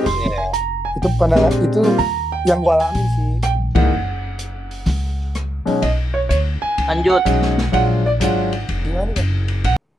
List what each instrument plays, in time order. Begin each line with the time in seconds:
0.06 upright bass F1, grand piano C6, kick, open hi-hat
0.38 grand piano G#5
0.53 grand piano A#5, closed hi-hat
0.85 grand piano G#5
1.02 upright bass A#1, grand piano G5, kick, open hi-hat
1.35 grand piano G#3 C4 D4 G4, snare
1.51 upright bass A#2, cross-stick, closed hi-hat
1.83 grand piano G3 A#3 C4 F4, open hi-hat
1.98 upright bass D#2, grand piano A#5, kick, open hi-hat
2.32 grand piano G5
2.47 closed hi-hat
2.80 grand piano G#5, open hi-hat
2.95 upright bass A#1, kick, open hi-hat
3.43 grand piano G5, cross-stick, closed hi-hat
3.75 upright bass C#2, grand piano E3 G#3 A#3 D#4 F#5, kick, ride
3.91 upright bass F#1
4.39 closed hi-hat
4.71 open hi-hat
4.86 upright bass C#2, kick, open hi-hat
5.35 cross-stick, closed hi-hat
5.66 grand piano B2 F#3 G#3 C#4 D#4, muted upright bass stroke, open hi-hat
5.82 upright bass B1, grand piano D#5, kick, ride
6.14 grand piano C#5
6.29 upright bass D2, grand piano C#5, kick, hi-hat pedal, ride
6.62 grand piano G#5, muted upright bass stroke
6.78 upright bass C#2, kick, ride
7.09 grand piano F#5, muted upright bass stroke
7.25 upright bass B1, grand piano F#3 G#3 C#4 D#4, kick, hi-hat pedal, ride
7.42 snare
7.58 snare
7.72 upright bass A#1, grand piano F#3 G#3 D4 F4 F#5, kick, ride
8.06 grand piano D5
8.20 upright bass G#1, grand piano F#3 G#3 D4 F4 F#5, kick, hi-hat pedal, ride
8.53 ride
8.69 upright bass F1, kick, ride
9.16 upright bass F#1, kick, hi-hat pedal, ride
9.48 ride
9.64 upright bass A#1, grand piano F#5, kick, ride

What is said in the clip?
Harusnya ya. Itu pandangan itu yang gue alamin sih. Lanjut, Gimana nih, Bang?